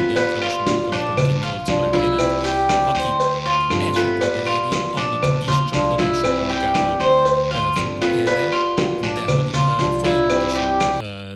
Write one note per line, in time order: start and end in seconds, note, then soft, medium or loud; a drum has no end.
0.00 0.85 G1 medium
0.00 0.15 A3 medium
0.00 0.15 B3 medium
0.00 0.15 C4 medium
0.00 0.15 F4 medium
0.15 0.65 G3 medium
0.15 0.66 B3 medium
0.15 0.41 B3 medium
0.15 0.66 F4 medium
0.15 cowbell loud
0.15 high conga soft
0.15 long guiro medium
0.15 maracas medium
0.41 0.91 F4 medium
0.41 high conga soft
0.41 claves medium
0.66 1.16 G3 medium
0.66 1.16 B3 medium
0.66 1.17 F4 medium
0.66 cowbell medium
0.66 high conga loud
0.66 short guiro medium
0.66 maracas medium
0.92 1.64 A#1 medium
0.92 1.41 D4 medium
0.92 high conga soft
0.92 short guiro medium
0.92 maracas soft
1.17 muted nylon-string guitar stroke medium
1.17 cowbell loud
1.17 high conga soft
1.17 low conga medium
1.17 long guiro medium
1.17 claves medium
1.17 maracas medium
1.43 1.92 F4 medium
1.43 high conga soft
1.67 2.88 C2 loud
1.67 1.92 F3 medium
1.67 1.92 G#3 medium
1.67 1.92 D4 medium
1.67 1.91 F4 medium
1.67 cowbell medium
1.67 high conga medium
1.67 short guiro medium
1.67 maracas medium
1.93 2.18 G#3 medium
1.93 2.18 D4 medium
1.93 2.42 E4 medium
1.93 2.17 F4 medium
1.93 cowbell medium
1.93 high conga medium
1.93 short guiro medium
1.93 maracas soft
2.18 2.68 C3 medium
2.18 2.68 E3 medium
2.18 2.68 G3 medium
2.18 2.68 C4 medium
2.18 2.69 E4 medium
2.18 cowbell loud
2.18 high conga soft
2.18 long guiro medium
2.18 claves medium
2.18 maracas medium
2.44 2.93 G4 medium
2.44 high conga soft
2.44 maracas medium
2.69 3.19 E3 medium
2.69 3.19 G3 medium
2.69 3.19 C4 medium
2.69 3.19 E4 medium
2.69 cowbell medium
2.69 high conga loud
2.69 short guiro medium
2.69 claves medium
2.69 maracas medium
2.94 3.67 D2 medium
2.94 3.44 C5 medium
2.94 high conga soft
2.94 short guiro medium
2.94 maracas soft
3.20 muted nylon-string guitar stroke medium
3.20 cowbell loud
3.20 high conga soft
3.20 long guiro medium
3.20 maracas medium
3.45 3.94 F4 medium
3.45 high conga soft
3.70 4.91 G1 medium
3.70 3.95 D3 medium
3.70 3.95 A3 medium
3.70 3.95 C4 medium
3.70 3.95 F4 medium
3.70 cowbell medium
3.70 high conga medium
3.70 short guiro medium
3.70 claves medium
3.70 maracas medium
3.96 4.20 A3 medium
3.96 4.20 B3 medium
3.96 4.21 C4 medium
3.96 4.20 F4 medium
3.96 short guiro medium
3.96 maracas soft
4.21 4.71 G3 medium
4.21 4.46 B3 medium
4.21 4.71 B3 medium
4.21 4.71 F4 medium
4.21 cowbell loud
4.21 high conga soft
4.21 long guiro medium
4.21 maracas medium
4.46 4.96 F4 medium
4.46 high conga soft
4.46 claves medium
4.72 5.21 G3 medium
4.72 5.22 B3 medium
4.72 5.22 F4 medium
4.72 cowbell medium
4.72 high conga medium
4.72 short guiro medium
4.72 maracas medium
4.97 5.69 A#1 medium
4.97 5.46 D4 medium
4.97 high conga soft
4.97 short guiro medium
4.97 maracas soft
5.22 muted nylon-string guitar stroke medium
5.22 cowbell loud
5.22 high conga soft
5.22 low conga medium
5.22 long guiro medium
5.22 claves medium
5.22 maracas medium
5.48 5.97 F4 medium
5.48 high conga soft
5.48 low conga medium
5.48 maracas medium
5.73 6.93 C2 medium
5.73 5.97 F3 soft
5.73 5.98 G#3 medium
5.73 5.98 D4 medium
5.73 5.97 F4 medium
5.73 cowbell medium
5.73 high conga medium
5.73 short guiro medium
5.73 maracas medium
5.98 6.24 G#3 medium
5.98 6.23 D4 medium
5.98 6.48 E4 medium
5.98 6.23 F4 medium
5.98 cowbell medium
5.98 high conga medium
5.98 short guiro medium
5.98 maracas soft
6.23 6.73 C3 medium
6.23 6.73 E3 medium
6.23 6.74 G3 medium
6.23 6.74 C4 medium
6.23 6.74 E4 medium
6.23 cowbell loud
6.23 high conga soft
6.23 long guiro medium
6.23 claves medium
6.23 maracas medium
6.49 6.99 G4 medium
6.49 high conga soft
6.74 7.24 E3 medium
6.74 7.25 G3 medium
6.74 7.25 C4 medium
6.74 7.25 E4 medium
6.74 cowbell medium
6.74 high conga loud
6.74 short guiro medium
6.74 claves medium
6.74 maracas medium
6.99 7.72 D2 loud
6.99 7.49 C5 medium
6.99 high conga soft
6.99 short guiro medium
6.99 maracas soft
7.25 muted nylon-string guitar stroke medium
7.25 cowbell loud
7.25 high conga soft
7.25 long guiro medium
7.25 maracas medium
7.51 8.00 F4 medium
7.51 high conga soft
7.76 8.96 G1 medium
7.76 8.00 D3 soft
7.76 8.01 A3 medium
7.76 8.01 C4 medium
7.76 8.00 F4 medium
7.76 cowbell medium
7.76 high conga medium
7.76 short guiro medium
7.76 claves medium
7.76 maracas medium
8.01 8.26 A3 medium
8.01 8.26 B3 medium
8.01 8.26 C4 medium
8.01 8.26 F4 medium
8.01 short guiro medium
8.01 maracas soft
8.26 8.76 G3 medium
8.26 8.52 B3 medium
8.26 8.77 B3 medium
8.26 8.77 F4 medium
8.26 cowbell loud
8.26 high conga soft
8.26 long guiro medium
8.26 maracas medium
8.52 9.01 F4 medium
8.52 high conga soft
8.52 claves medium
8.77 9.27 G3 medium
8.77 9.28 B3 medium
8.77 9.28 F4 medium
8.77 cowbell medium
8.77 high conga loud
8.77 short guiro medium
8.77 maracas medium
9.03 9.75 A#1 medium
9.03 9.52 D4 medium
9.03 high conga soft
9.03 short guiro medium
9.03 maracas soft
9.28 muted nylon-string guitar stroke medium
9.28 cowbell loud
9.28 high conga soft
9.28 low conga medium
9.28 long guiro medium
9.28 claves medium
9.28 maracas medium
9.54 10.03 F4 medium
9.54 high conga soft
9.54 low conga medium
9.54 maracas medium
9.79 10.99 C2 medium
9.79 10.03 F3 medium
9.79 10.04 G#3 medium
9.79 10.04 D4 medium
9.79 10.03 F4 medium
9.79 cowbell medium
9.79 high conga medium
9.79 short guiro medium
9.79 maracas medium
10.04 10.29 G#3 medium
10.04 10.29 D4 medium
10.04 10.54 E4 medium
10.04 10.29 F4 medium
10.04 cowbell medium
10.04 high conga medium
10.04 short guiro medium
10.04 maracas soft
10.29 10.79 C3 medium
10.29 10.79 E3 medium
10.29 10.79 G3 medium
10.29 10.80 C4 medium
10.29 10.80 E4 medium
10.29 cowbell loud
10.29 high conga soft
10.29 long guiro medium
10.29 claves medium
10.29 maracas medium
10.55 11.01 G4 medium
10.55 high conga soft
10.80 11.01 E3 medium
10.80 11.01 G3 medium
10.80 11.01 C4 medium
10.80 11.01 E4 medium
10.80 cowbell medium
10.80 high conga loud
10.80 short guiro medium
10.80 claves medium
10.80 maracas medium